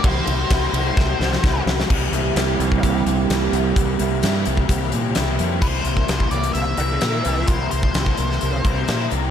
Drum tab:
CC |----------------|x---------------|----------------|x---------------|
RD |x-x-x-x---------|----------------|----------------|----------------|
HH |----------------|--x-x-x-x-x-x-x-|x-x-x-x-x-x-x-x-|--x-x-xxx-x-x-x-|
SD |----o---o-ooo-oo|----o-------o---|----o-------o---|----o-------o---|
BD |o---o---o---o---|o------oo-------|o------oo-------|o--o-o----------|

CC |----------------|
RD |----------------|
HH |x-x-x-x-x-x-x-x-|
SD |----o--o----o---|
BD |o--o-o----o-----|